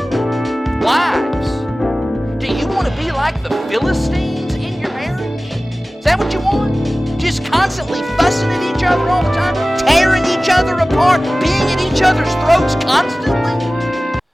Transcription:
Already playing: B3 C4 E4 F4 F#4 A4 D5
0.00 G1
0.11 A#1 C4 D4 E4 G4 A4, closed hi-hat
0.15 A4
0.32 closed hi-hat
0.45 muted upright bass stroke, closed hi-hat
0.66 D2, kick, closed hi-hat
0.80 D4 E4 A4, snare, clap
1.00 closed hi-hat
1.12 C4 C#4 E4 G4, muted upright bass stroke, closed hi-hat
1.16 D4 A4
1.33 F2, kick, closed hi-hat
1.47 kick
1.68 A#2
1.79 A#1 C4 D4 E4 G4
1.83 A#3
2.02 D2
2.15 A1
2.48 A1 D4 E4 A4, snare
2.70 snare
2.81 A#1 A3 C4 A4 D5 E5, kick, crash
3.02 closed hi-hat
3.15 closed hi-hat
3.35 kick, closed hi-hat
3.50 D4 E4 A4, snare, clap
3.70 closed hi-hat
3.82 C2 D3 E3 A3 C4, kick, snare, closed hi-hat
4.04 closed hi-hat
4.15 kick, closed hi-hat
4.36 closed hi-hat
4.50 A#1, kick, closed hi-hat
4.71 closed hi-hat
4.84 snare, clap
5.04 C2, closed hi-hat
5.18 A1 D4 E4 A4, closed hi-hat
5.38 closed hi-hat
5.51 A#1, closed hi-hat
5.71 closed hi-hat
5.84 closed hi-hat
6.05 A1, kick, closed hi-hat
6.19 D4 E4 A4, snare, clap
6.39 closed hi-hat
6.52 A1 D3 E3 A3 C4, kick, closed hi-hat
6.74 closed hi-hat
6.85 closed hi-hat
7.06 closed hi-hat
7.20 kick, closed hi-hat
7.41 closed hi-hat
7.54 A#1, snare, clap
7.74 closed hi-hat
7.88 D4 E4 A4 B4, closed hi-hat
8.08 G1, closed hi-hat
8.20 A1 C3 A3 B3 D4 E4 G4 A4, kick, closed hi-hat
8.27 C4
8.41 closed hi-hat
8.54 G3 B3 D4, closed hi-hat
8.74 A1, kick, snare, closed hi-hat
8.88 E3 C4 E4 G4 B4 C5, snare, clap
9.09 closed hi-hat
9.21 G1 D5, kick, snare, closed hi-hat
9.43 closed hi-hat
9.55 C4 E4 G4 E5, closed hi-hat
9.76 closed hi-hat
9.88 A1 C4 D4 E4 G4 E5, kick, closed hi-hat
9.92 D5
10.11 closed hi-hat
10.24 snare, clap
10.44 closed hi-hat
10.57 C4 G4 B4, muted upright bass stroke, kick, closed hi-hat
10.78 G1, closed hi-hat
10.89 F1 C3 D#3 F3 D4 D#4 G4 A4 D5, kick, closed hi-hat
10.93 A4
11.12 closed hi-hat
11.24 B2 G3 D4 C5, closed hi-hat
11.45 F1, kick, snare, closed hi-hat
11.58 A3 C4 D#4 G4 A4, snare, clap
11.79 closed hi-hat
11.91 A1 C4 D4 D#4 G4 A4 B4, kick, closed hi-hat
12.13 closed hi-hat
12.24 A3 C4 F4, closed hi-hat
12.45 closed hi-hat
12.58 C4 D4 D#4 G4, kick, closed hi-hat
12.62 C5
12.81 closed hi-hat
12.93 B4, snare, clap
13.13 closed hi-hat
13.26 A#1 F3 A#3 C4 D4 E4 F4 A4 A#4, kick, closed hi-hat
13.30 G#4
13.36 A5
13.47 closed hi-hat
13.60 C5, closed hi-hat
13.81 closed hi-hat
13.93 closed hi-hat
14.14 A#1, kick, snare, closed hi-hat

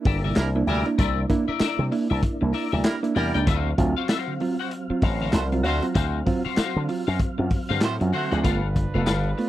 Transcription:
Already playing: A#3 D4 E4
0.05 G1 A#4 D5 E5, kick, open hi-hat
0.24 C3 G3 A#4 D5 E5
0.36 C2 G3 E4 A#4, muted clean electric guitar stroke, snare, clap, closed hi-hat
0.55 A#3 D4 E4, muted clean electric guitar stroke
0.67 D2 C3 G3 E4 A#4 D5 E5, open hi-hat
0.86 A#3 D4 E4, muted clean electric guitar stroke, closed hi-hat
0.98 C2 C3 G3 A#4 D5 E5, kick, closed hi-hat
1.30 A#3 D4 E4, muted clean electric guitar stroke, kick, closed hi-hat
1.48 D4 E4 A#4 D5 E5, muted slap bass stroke
1.60 D4 E4 A#4 D5 E5, muted slap bass stroke, snare, clap, closed hi-hat
1.79 C3 G3
1.92 A#3 D4 E4, muted clean electric guitar stroke, open hi-hat
2.10 C2 A#4 D5 E5
2.23 muted clean electric guitar stroke, kick, closed hi-hat
2.41 C2 A#3 D4 E4, muted clean electric guitar stroke
2.53 A#4 D5 E5, open hi-hat
2.72 D2 C3 G3 A#4 D5 E5
2.84 G3 E4 A#4, muted clean electric guitar stroke, snare, clap, closed hi-hat
3.03 A#3 D4 E4, muted clean electric guitar stroke, closed hi-hat
3.15 E2 C3 G3 E4 A#4 D5 G5, open hi-hat
3.34 C#2 A#3 D4 E4 A#4 D5 G5, closed hi-hat
3.46 D2 D3 F#3 C4 F#4 C5 F5, kick, closed hi-hat
3.78 D2 F#3 C4 F4, muted clean electric guitar stroke, kick, closed hi-hat
3.97 C4 F4 F#4 C5 F5
4.09 C4 F4 F#4 C5 F5, snare, clap, closed hi-hat
4.28 D3
4.40 F#3 C4 F4, muted clean electric guitar stroke, open hi-hat
4.59 F#4 C5 F#5
4.71 muted clean electric guitar stroke, closed hi-hat
4.90 F#3 C4 F4, muted slap bass stroke, muted clean electric guitar stroke
5.02 A1 F#4 C5 F5, kick, open hi-hat
5.21 D3 F#4 C5 F5
5.33 C2 A3 F#4 C5, muted clean electric guitar stroke, snare, clap, closed hi-hat
5.52 F#3 C4 F4, muted clean electric guitar stroke, closed hi-hat
5.64 D2 D3 A3 F#4 C5 F5, open hi-hat
5.82 F#3 C4 F4, muted clean electric guitar stroke, closed hi-hat
5.94 D2 D3 F#4 C5 F5, kick, closed hi-hat
6.26 F#3 C4 F4, muted clean electric guitar stroke, kick, open hi-hat
6.45 C4 F4 F#4 C5 F5, muted slap bass stroke
6.57 C4 F4 F#4 C5 F5, muted slap bass stroke, snare, clap, closed hi-hat
6.76 D3
6.88 F#3 C4 F4, muted clean electric guitar stroke, open hi-hat
7.07 F#2 F#4 C5 F5
7.20 muted clean electric guitar stroke, kick, closed hi-hat
7.38 F#2 F#3 C4 F4, muted clean electric guitar stroke
7.50 kick, open hi-hat
7.69 G2 D3 F#4 C5 F5
7.81 A2 A3 F#4 C5, muted clean electric guitar stroke, snare, clap, closed hi-hat
8.00 F#2 F#3 C4 F4, muted clean electric guitar stroke, closed hi-hat
8.13 D3 A3 F#4 C5 F#5, open hi-hat
8.31 D2 F#3 C4 F4 F#4 C5 F#5, closed hi-hat
8.43 G1 F3 A3 B3 D4 F4 A4 B4 F5, kick, closed hi-hat
8.76 G2 D3, muted clean electric guitar stroke, kick, closed hi-hat
8.94 F1 A3 B3 F4 A4 B4 F5
9.06 G1 G2 D3 A4 B4 F5, snare, clap, closed hi-hat
9.37 A3 B3 F4, muted clean electric guitar stroke, open hi-hat

